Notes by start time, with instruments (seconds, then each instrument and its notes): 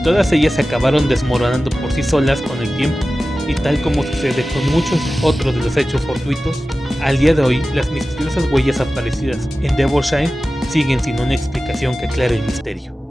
Already playing: hollow-body jazz guitar C#3 G#3 B3 D#4, marimba B3, lead electric guitar F5
0.05 kick, closed hi-hat
0.15 upright bass C#2
0.23 hollow-body jazz guitar C#3 G#3 B3 D#4, marimba D#4, kick, closed hi-hat
0.42 marimba C#4, lead electric guitar D#5, kick, closed hi-hat
0.60 hollow-body jazz guitar C#3 G#3 B3 D#4, lead electric guitar B4, snare, closed hi-hat
0.80 upright bass C#3, marimba D#4, closed hi-hat
0.98 upright bass C#2, hollow-body jazz guitar C#3 G#3 B3 D#4, lead electric guitar B4, closed hi-hat
1.08 upright bass B1
1.16 marimba B3, lead electric guitar D#5, kick, closed hi-hat
1.27 upright bass C#2
1.34 hollow-body jazz guitar C#3 G#3 B3 F#4, marimba D#4, snare, closed hi-hat
1.54 upright bass C#2, closed hi-hat
1.71 upright bass C#2, hollow-body jazz guitar C#3 G#3 B3 F#4, marimba B3, lead electric guitar C#5, kick, closed hi-hat
1.90 kick, closed hi-hat
2.00 upright bass C#2
2.09 hollow-body jazz guitar C#3 G#3 B3 D#4, marimba D#4, kick, closed hi-hat
2.27 marimba C#4, lead electric guitar B4, kick, closed hi-hat
2.44 hollow-body jazz guitar C#3 G#3 B3 D#4, lead electric guitar G#4, snare, closed hi-hat
2.64 upright bass F1, marimba D#4, closed hi-hat
2.82 upright bass D#2, hollow-body jazz guitar C#3 G#3 B3 D#4, lead electric guitar G#4, closed hi-hat
3.01 upright bass F1, marimba B3, lead electric guitar B4, kick, closed hi-hat
3.19 upright bass C#2, hollow-body jazz guitar C#3 G#3 B3 D#4, marimba D#4, snare, closed hi-hat
3.37 lead electric guitar A#4, closed hi-hat
3.48 upright bass C#2
3.57 upright bass C#2, hollow-body jazz guitar C#3 G#3 B3 D#4, marimba B3, lead electric guitar B4, kick, closed hi-hat
3.76 kick, closed hi-hat
3.86 upright bass C#2
3.94 hollow-body jazz guitar C#3 G#3 B3 D#4, marimba D#4, kick, closed hi-hat
4.13 marimba C#4, kick, snare, closed hi-hat
4.31 hollow-body jazz guitar C#3 G#3 B3 D#4, snare, closed hi-hat
4.50 upright bass C#3, marimba D#4, closed hi-hat
4.68 upright bass C#2, hollow-body jazz guitar C#3 G#3 B3 D#4, kick, snare
4.80 upright bass B1
4.87 marimba B3
4.93 high tom
4.98 upright bass C#2
5.05 hollow-body jazz guitar C#3 G#3 B3 D#4, marimba D#4, mid tom
5.18 mid tom
5.25 upright bass C#2
5.30 floor tom
5.40 upright bass C#2, marimba D#4, lead electric guitar G#4, kick, closed hi-hat
5.61 upright bass A#1, marimba F4, lead electric guitar A#4, snare, closed hi-hat
5.71 upright bass C#2
5.78 lead electric guitar G#4, closed hi-hat
5.95 marimba D#4, lead electric guitar A#4, kick, closed hi-hat
6.14 lead electric guitar B4, snare, closed hi-hat
6.32 lead electric guitar C#5, closed hi-hat
6.45 upright bass C#3
6.53 marimba F4, closed hi-hat
6.69 upright bass C#2, marimba C#4, lead electric guitar A#4, kick, closed hi-hat
6.86 lead electric guitar B4
6.90 upright bass C#3, marimba C#4, snare, closed hi-hat
7.00 upright bass F2
7.06 lead electric guitar C#5, snare, closed hi-hat
7.19 upright bass G#1
7.25 upright bass C#3, marimba D#4, lead electric guitar B4, kick, closed hi-hat
7.43 upright bass C#2, marimba F4, lead electric guitar A#4, closed hi-hat
7.55 upright bass C#2
7.64 lead electric guitar G#4, closed hi-hat
7.81 marimba D#4, lead electric guitar B4, kick, closed hi-hat
8.01 snare, closed hi-hat
8.18 lead electric guitar A#4, snare, closed hi-hat
8.30 upright bass C#2
8.39 marimba F4, closed hi-hat
8.56 upright bass C#3, marimba C#4, lead electric guitar G#4, kick, snare, closed hi-hat
8.76 upright bass C#2, marimba C#4, lead electric guitar C#5, snare, closed hi-hat
8.95 upright bass A#1, snare, closed hi-hat
9.12 upright bass C#2, marimba D#4, kick, closed hi-hat
9.32 upright bass A#1, marimba F4, closed hi-hat
9.42 upright bass C#2
9.51 closed hi-hat
9.69 marimba D#4, lead electric guitar F5, kick, closed hi-hat
9.88 snare, closed hi-hat
10.06 closed hi-hat
10.17 upright bass C#3
10.25 marimba F4, lead electric guitar G#4, closed hi-hat
10.43 upright bass C#2, marimba C#4, lead electric guitar A#4, kick, closed hi-hat
10.62 upright bass C#3, marimba C#4, snare, closed hi-hat
10.72 upright bass F2
10.81 closed hi-hat
10.91 upright bass G#1
10.99 upright bass C#3, marimba D#4, lead electric guitar F5, kick, closed hi-hat
11.18 upright bass C#2, marimba F4, kick, closed hi-hat
11.28 upright bass C#2
11.37 closed hi-hat
11.55 marimba D#4, lead electric guitar F5, kick, closed hi-hat
11.74 snare, closed hi-hat
11.93 closed hi-hat
12.03 upright bass C#2
12.09 marimba F4, lead electric guitar A#4, closed hi-hat
12.29 upright bass C#3, marimba C#4, lead electric guitar C#5, kick, snare, closed hi-hat
12.47 upright bass D#2, marimba C#4, snare, closed hi-hat